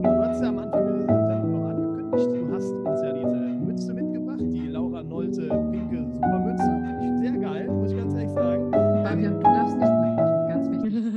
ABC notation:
X:1
M:6/8
L:1/8
Q:3/8=56
K:Em
V:1 name="Felt piano"
e2 ^d e3 | B2 e ^d2 z | z3 ^d2 f | g4- g d |
e2 ^g e e2 |]
V:2 name="Felt piano" clef=bass
E,, B,, G, A,, E, E | B,, G, G B,, F, ^D | E,, B,, G, ^D,, B,, F, | E,, B,, G, G,, D, B, |
^G,, E, B, ^A,, E, ^C |]